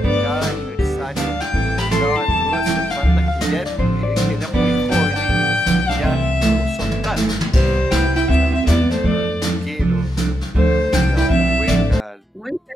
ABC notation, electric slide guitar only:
X:1
M:4/4
L:1/16
Q:"Swing" 1/4=160
K:C
V:1 name="Electric slide guitar"
z4 A4 G2 z6 | z16 | z2 f2 _e2 d2 c2 d2 c3 z | z16 |
z16 | z16 | z16 | z16 |]